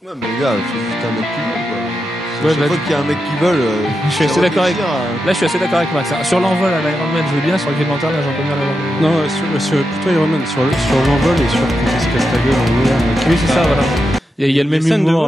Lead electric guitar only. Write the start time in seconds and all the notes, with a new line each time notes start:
0.24 A#3 A#4
0.39 C4 C5
0.74 A#3 A#4
0.91 D4 D5
1.23 E4 E5
1.55 F4 F5
2.87 D4 D5
3.03 E4 E5
3.37 D4 D5
3.53 F4 F5
3.84 G4 G5
4.16 A4 A5
5.47 A#4 A#5
5.65 G4 G5
6.14 F4 F5
6.30 F4 F5
6.78 D4 D5
6.97 E4 E5
7.44 D4 D5
8.10 B3 B4
8.27 C4 C5
8.35 D4 D5
8.61 G3 G4
10.73 E4 E5
11.04 D4 D5
11.36 A#3 A#4
11.53 A#3 A#4
11.86 D4 D5
12.01 E4 E5
12.17 D4 D5
13.30 D4 D5
13.63 B3 B4
13.94 G3 G4
14.10 G3 G4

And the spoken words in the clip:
Ouais, mais les gars, c'est juste un mec qui vole, quoi. Si Ouais, à chaque là, fois du qu'il y a un mec qui vole, euh, Je suis assez d'accord avec- Rocketeer, euh, Là, je suis assez d'accord avec Max. hein. Sur l'envol à l'Iron Man, je veux bien. Sur Green Lantern, j'ai un peu de mal à voir le. Non, euh, sur, euh, sur- plutôt Iron Man, sur, le- sur l'envol et sur quand il se casse ta gueule en air. Avec oui, c'est ça, voilà. Il y a, il y a le Les même scènes de humour.